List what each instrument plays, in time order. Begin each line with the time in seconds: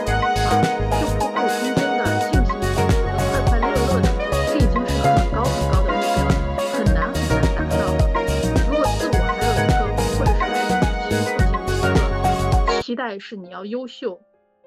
Already playing: string section G#4 D#5 A#5
0.06 fingered electric bass G#1, grand piano G#3 A#3 B3 D#4 A#4, clean electric guitar G#4, analog synth lead F#5, closed hi-hat, shaker
0.22 high woodblock
0.36 fingered electric bass G#1, clean electric guitar G#4, open hi-hat, shaker
0.50 fingered electric bass G#2, grand piano G#3 A#3 B3 D#4 A#4, clean electric guitar G#4, analog synth lead F#5, closed hi-hat, shaker
0.63 analog synth lead F#5, snare, closed hi-hat, shaker
0.79 fingered electric bass G#1, clean electric guitar G#4
0.91 grand piano G#3 A#3 B3 D#4 A#4, clean electric guitar G#5, open hi-hat, shaker
1.07 fingered electric bass G#1, closed hi-hat, shaker
1.20 clean electric guitar G#5, closed hi-hat, shaker
1.35 grand piano G#3 A#3 B3 D#4 A#4, clean electric guitar A#4, analog synth lead F#5, high woodblock
1.49 clean electric guitar G#4, open hi-hat, shaker
1.64 clean electric guitar B4, analog synth lead F#5, closed hi-hat, shaker
1.76 grand piano G#3 A#3 B3 D#4 A#4, clean electric guitar C#5, snare, closed hi-hat, shaker
2.05 fingered electric bass G#2, grand piano G#3 A#3 B3 D#4 A#4, clean electric guitar F#4, open hi-hat, shaker
2.21 clean electric guitar A#4, closed hi-hat, shaker
2.33 fingered electric bass F#1, grand piano G#3 C#4 F#4, clean electric guitar F#4, string section C#5 F#5 C#6, kick, closed hi-hat, high conga, shaker
2.49 high woodblock
2.62 fingered electric bass F#1, clean electric guitar F#4, open hi-hat, shaker
2.76 fingered electric bass F#2, grand piano G#3 C#4 F#4, clean electric guitar F#4, analog synth lead A#4, closed hi-hat, low conga, shaker
2.89 analog synth lead A#4, kick, snare, closed hi-hat, shaker
3.06 fingered electric bass F#1, clean electric guitar F#4
3.18 grand piano G#3 C#4 F#4, clean electric guitar F#5, open hi-hat, high conga, low conga, shaker
3.34 fingered electric bass F#1, closed hi-hat, shaker
3.47 clean electric guitar F#5, kick, closed hi-hat, shaker
3.62 grand piano G#3 C#4 F#4, clean electric guitar G#4, analog synth lead A#4, high woodblock
3.75 fingered electric bass C#2, open hi-hat, shaker
3.91 fingered electric bass F#2, clean electric guitar F#4, closed hi-hat, high conga, shaker
4.03 grand piano G#3 B3 C#4 F4 B4, clean electric guitar F#4, kick, snare, closed hi-hat, shaker
4.19 analog synth lead D#5
4.32 fingered electric bass C#2, clean electric guitar C#5, string section C#5 F5 B5, analog synth lead D#5, open hi-hat, shaker
4.47 grand piano G#3 B3 C#4 F4 C#5, clean electric guitar C#4, closed hi-hat, shaker
4.60 fingered electric bass C#2, grand piano G#3 B3 C#4 F4 B4, clean electric guitar C#4, kick, closed hi-hat, high conga, shaker
4.76 high woodblock
4.88 fingered electric bass C#2, clean electric guitar C#4, open hi-hat, shaker
5.03 fingered electric bass C#3, grand piano G#3 B3 C#4 F4 B4, clean electric guitar C#4, analog synth lead F5, closed hi-hat, low conga, shaker
5.17 kick, snare, closed hi-hat, shaker
5.32 fingered electric bass C#2, clean electric guitar C#4
5.45 grand piano G#3 B3 C#4 F4 B4, clean electric guitar C#5, open hi-hat, high conga, low conga, shaker
5.61 fingered electric bass C#2, closed hi-hat, shaker
5.73 clean electric guitar C#5, kick, closed hi-hat, shaker
5.88 grand piano G#3 B3 C#4 F4 B4, clean electric guitar D#4, analog synth lead F5, high woodblock
6.02 open hi-hat, shaker
6.17 fingered electric bass C#2, clean electric guitar C#4, closed hi-hat, high conga, shaker
6.29 grand piano G#3 B3 C#4 F4 B4, clean electric guitar C#4, kick, snare, closed hi-hat, shaker
6.58 clean electric guitar C#5, open hi-hat, shaker
6.73 grand piano G#3 B3 C#4 F4 C#5, clean electric guitar C#4, closed hi-hat, shaker
6.86 fingered electric bass D#2, grand piano F#3 A#3 C#4 D#4, string section F#3 D#5 A#5, clean electric guitar D#4, kick, closed hi-hat, high conga, shaker
7.02 high woodblock
7.15 fingered electric bass D#2, clean electric guitar D#4, open hi-hat, shaker
7.29 fingered electric bass A#1, grand piano F#3 A#3 C#4 D#4 A#4, clean electric guitar D#4, analog synth lead A#4, closed hi-hat, low conga, shaker
7.43 analog synth lead A#4, kick, snare, closed hi-hat, shaker
7.58 fingered electric bass D#2, clean electric guitar D#4
7.71 grand piano F#3 A#3 C#4 D#4 A#4, clean electric guitar D#5, open hi-hat, high conga, low conga, shaker
7.87 fingered electric bass D#2, closed hi-hat, shaker
7.99 clean electric guitar D#5, kick, closed hi-hat, shaker
8.15 grand piano F#3 A#3 C#4 D#4 A#4, clean electric guitar F4, analog synth lead A#4, high woodblock
8.28 fingered electric bass C#2, open hi-hat, shaker
8.43 fingered electric bass A#1, clean electric guitar D#4, closed hi-hat, high conga, shaker
8.56 grand piano G#3 A#3 B3 D#4 A#4, clean electric guitar D#4, kick, snare, closed hi-hat, shaker
8.72 analog synth lead D#5
8.84 fingered electric bass G#1, string section G#4 D#5, clean electric guitar G#5, open hi-hat, shaker
8.99 grand piano G#3 A#3 B3 D#4 B4, clean electric guitar G#4, closed hi-hat, shaker
9.12 fingered electric bass G#1, grand piano G#3 A#3 B3 D#4 A#4, clean electric guitar G#4, analog synth lead F#5, kick, closed hi-hat, high conga, shaker
9.29 high woodblock
9.41 fingered electric bass G#1, clean electric guitar G#4, open hi-hat, shaker
9.56 fingered electric bass G#2, grand piano G#3 A#3 B3 D#4 A#4, clean electric guitar G#4, analog synth lead F#5, closed hi-hat, low conga, shaker
9.69 analog synth lead F#5, kick, snare, closed hi-hat, shaker
9.85 fingered electric bass G#1, clean electric guitar G#4
9.97 grand piano G#3 A#3 B3 D#4 A#4, clean electric guitar G#5, open hi-hat, high conga, low conga, shaker
10.13 fingered electric bass G#1, closed hi-hat, shaker
10.26 clean electric guitar G#5, kick, closed hi-hat, shaker
10.40 grand piano G#3 A#3 B3 D#4 A#4, clean electric guitar A#4, analog synth lead F#5, high woodblock
10.54 clean electric guitar B4, open hi-hat, shaker
10.69 clean electric guitar B4, analog synth lead F#5, closed hi-hat, high conga, shaker
10.82 grand piano G#3 A#3 B3 D#4 A#4, clean electric guitar G#5, kick, snare, closed hi-hat, shaker
11.11 fingered electric bass G#2, grand piano G#3 A#3 B3 D#4 A#4, clean electric guitar G#4, open hi-hat, shaker
11.26 clean electric guitar B4, closed hi-hat, shaker
11.39 fingered electric bass F#1, grand piano G#3 C#4 F#4, clean electric guitar F#4, string section C#5 F#5 C#6, kick, closed hi-hat, high conga, shaker
11.54 high woodblock
11.67 fingered electric bass F#1, clean electric guitar F#4, open hi-hat, shaker
11.82 fingered electric bass F#2, grand piano G#3 C#4 F#4, clean electric guitar F#4, analog synth lead A#4, closed hi-hat, low conga, shaker
11.95 analog synth lead A#4, kick, snare, closed hi-hat, shaker
12.11 fingered electric bass F#1, clean electric guitar F#4
12.24 grand piano G#3 C#4 F#4, clean electric guitar F#5, open hi-hat, high conga, low conga, shaker
12.39 fingered electric bass F#1, closed hi-hat, shaker
12.52 clean electric guitar F#5, kick, closed hi-hat, shaker
12.68 grand piano G#3 C#4 F#4, clean electric guitar G#4, analog synth lead A#4, high woodblock